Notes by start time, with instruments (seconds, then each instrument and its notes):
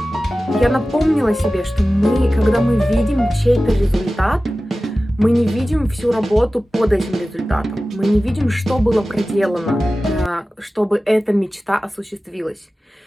Already playing: upright bass D#2, grand piano C#6
0.12 grand piano A#5, snare
0.24 upright bass F#2, kick, hi-hat pedal, ride
0.31 grand piano F#5
0.38 snare
0.48 grand piano C4 C#4 F4 G#4, snare
0.55 grand piano D#5
0.63 upright bass A#2, kick, ride
0.70 grand piano C#5
0.87 muted upright bass stroke, snare
0.93 grand piano F4
1.01 upright bass G#2, kick, hi-hat pedal, ride
1.07 grand piano G#4
1.25 muted upright bass stroke
1.30 grand piano C5
1.39 upright bass F2, kick, ride
1.44 grand piano C#5
1.51 upright bass C#2
1.64 upright bass A#1, ride
1.77 upright bass D#2, kick, hi-hat pedal, ride
2.03 grand piano C4 C#4 F4 G#4 C5, snare, ride
2.16 upright bass C#2, kick, ride
2.21 grand piano A#4
2.30 snare
2.41 grand piano C5, snare, ride
2.54 upright bass C2, grand piano C#5, kick, hi-hat pedal, ride
2.80 grand piano D5, snare
2.92 upright bass A#1, kick, ride
2.97 grand piano C#5
3.18 grand piano F5
3.30 upright bass G#1, kick, hi-hat pedal, ride
3.55 grand piano A3 C4 D#4 G#4, ride
3.68 upright bass F1, snare
3.81 snare
3.94 snare
4.07 snare, hi-hat pedal
4.20 kick
4.33 kick
4.45 high tom
4.59 high tom
4.71 snare
4.83 hi-hat pedal, high tom
4.96 kick
5.09 kick
5.22 floor tom
5.34 snare
5.47 snare
5.59 floor tom, hi-hat pedal
5.73 kick
5.85 kick
5.98 snare
6.11 snare
6.23 snare
6.36 kick, hi-hat pedal
6.74 snare
6.87 kick
7.00 snare
7.13 snare, hi-hat pedal
7.39 high tom
7.51 kick
7.64 high tom
7.77 high tom
7.90 hi-hat pedal
8.03 snare
8.15 kick
8.28 floor tom
8.40 floor tom
8.66 snare, hi-hat pedal
8.79 kick
8.92 snare
9.04 snare
9.17 snare
9.30 high tom
9.42 hi-hat pedal, high tom
9.55 snare
9.66 grand piano A#2 C4 C#4 F4 G#4, high tom
9.80 upright bass A#1, grand piano F4 F5, kick, crash
10.04 grand piano D#4 D#5, snare, ride
10.17 upright bass C#2, hi-hat pedal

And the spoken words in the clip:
я напомнила себе, что мы, когда мы видим чей-то результат, мы не видим всю работу под этим результатом. Мы не видим, что было проделано, э, чтобы эта мечта осуществилась.